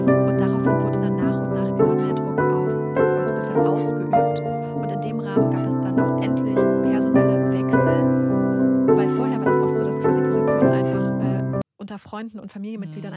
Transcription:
Already playing: C3 G3 D4 E4 G4 A4 B4 C5
0.07 C3 G4 D5
0.36 G3
0.65 C3 D4 E4 B4
0.93 G3
1.22 C3
1.51 G3
1.79 D3 C4 F#4 A4
2.09 A3
2.38 D3 F#4 B4
2.67 A3
2.96 D3 F#4 A4 C5
3.26 A3
3.55 D3 D4 F4 A#4
3.86 A#3
4.13 D3 A#4 D5 F5
4.46 A#3
4.76 D3
5.06 A#3
5.36 C3 D4 E4 A4
5.67 C4
5.97 C3 D4 E4 B4
6.26 C4
6.56 G3 E4 G4 C5
6.85 C4
7.14 C3 G4 D5
7.43 C4
7.73 C3 B4
7.77 C5
7.86 D4 E4 B4
8.01 C4
8.30 G3
8.59 C4
8.88 D3 C4 F#4 A4
9.17 A3
9.46 D3 F#4 B4
9.75 A3
10.04 D3 C4 F#4 A4
10.34 A3
10.48 D5
10.62 C3 E4 G4 C5
10.92 G3
11.22 C3
11.53 G3 D5

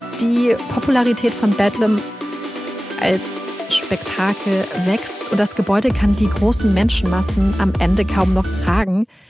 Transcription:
Already playing: B2 F#3 D4 B4 F#5, riser
0.02 B3 D4 F#4 B4 E5 E6, closed hi-hat, shaker
0.13 B3 D4 F#4 D5, snare, open hi-hat, shaker
0.25 closed hi-hat, shaker
0.36 B3 D4 F#4 B4 D5 D6, snare, closed hi-hat, shaker
0.48 closed hi-hat, shaker
0.59 B3 D4 F#4 D5 A5, snare, open hi-hat, shaker
0.71 B3 D4 F#4 B4 D5 D6, closed hi-hat, shaker
0.82 snare, closed hi-hat, shaker
0.93 B3 D4 F#4 D5, open hi-hat, shaker
1.05 B3 D4 F#4 B4 F#5 F#6, snare, open hi-hat, shaker
1.17 B5, closed hi-hat, shaker
1.28 B3 D4 F#4 D5, snare, closed hi-hat, shaker
1.40 closed hi-hat, shaker
1.52 B3 D4 F#4 B4 D5 D6, snare, open hi-hat, shaker
1.63 B3 D4 F#4 D5, closed hi-hat, shaker
1.75 B5, snare, closed hi-hat, shaker
1.86 B3 D4 F#4 B4 E5 E6, closed hi-hat, shaker
1.97 B3 D4 F#4 D5, snare, open hi-hat, shaker
2.09 closed hi-hat, shaker
2.21 G2 G3 B3 D4 G4 B4 D5 D6, snare, closed hi-hat, shaker
2.33 snare, closed hi-hat, shaker
2.43 B3 D4 G4 D5, snare, open hi-hat, shaker
2.55 B3 D4 G4 B4 D5 D6, snare, closed hi-hat, shaker
2.67 snare, closed hi-hat, shaker
2.78 B3 D4 G4 D5, snare, closed hi-hat, shaker
2.90 B3 D4 G4 B4 G5 G6, snare, open hi-hat, shaker
3.02 snare, closed hi-hat, shaker
3.13 B3 D4 G4 D5, snare, closed hi-hat, shaker
3.25 snare, closed hi-hat, shaker
3.36 B3 D4 G4 B4 D5 D6, snare, open hi-hat, shaker
3.47 B3 D4 G4 D5, snare, closed hi-hat, shaker
3.59 E5, snare, closed hi-hat, shaker
3.71 B3 D4 G4 B4 E5 E6, snare, closed hi-hat, shaker
3.82 B3 D4 G4 D5, snare, open hi-hat, shaker
3.94 snare, closed hi-hat, shaker
4.05 B3 D4 G4 B4 D5 D6, snare, closed hi-hat, shaker
4.17 snare, closed hi-hat, shaker
4.28 B3 D4 G4 D5 A5, snare, open hi-hat, shaker
4.40 B3 D4 G4 B4 D5 D6, snare, closed hi-hat, shaker
4.52 snare, closed hi-hat, shaker
4.63 B3 D4 G4 D5, snare, open hi-hat, shaker
4.75 B3 D4 G4 B4 F#5 G5 G6, snare, open hi-hat, shaker
4.86 snare, closed hi-hat, shaker
4.97 B3 D4 G4 D5, snare, closed hi-hat, shaker
5.09 snare, closed hi-hat, shaker
5.20 B3 D4 G4 B4 D5 D6, snare, open hi-hat, shaker
5.32 E5, snare, closed hi-hat, shaker
5.55 B3 D4 G4 B4 E5, high tom
5.67 mid tom
5.79 mid tom
5.90 D2 E3 A3 D4 E4 A4 D5 D6, kick, closed hi-hat, crash, impact, shaker
6.02 closed hi-hat, shaker
6.13 open hi-hat, shaker
6.25 D2 A3 D4 E4 A4 D5 D6, closed hi-hat, shaker
6.36 kick, snare, closed hi-hat, shaker
6.48 closed hi-hat, shaker
6.59 D2 A3 D4 E4 A4 F#5 F#6, open hi-hat, shaker
6.71 closed hi-hat, shaker
6.82 kick, closed hi-hat, shaker
6.94 closed hi-hat, shaker
7.05 D2 A3 D4 E4 A4 D5 D6, cross-stick, open hi-hat, shaker
7.17 closed hi-hat, shaker
7.28 kick, cross-stick, snare, closed hi-hat, shaker
7.40 D2 A3 D4 E4 A4 E5 E6, closed hi-hat, shaker
7.52 open hi-hat, shaker
7.63 closed hi-hat, shaker
7.75 D2 A3 D4 E4 A4 D5 D6, kick, closed hi-hat, shaker
7.87 closed hi-hat, shaker
7.98 open hi-hat, shaker
8.09 D2 A3 D4 E4 A4 D5 D6, closed hi-hat, shaker
8.21 kick, snare, closed hi-hat, shaker
8.33 closed hi-hat, shaker
8.44 D2 A3 D4 E4 A4 F#5 F#6, open hi-hat, shaker
8.56 closed hi-hat, shaker
8.67 kick, closed hi-hat, shaker
8.79 closed hi-hat

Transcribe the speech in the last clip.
Die Popularität von Bedlam als Spektakel wächst und das Gebäude kann die großen Menschenmassen am Ende kaum noch tragen.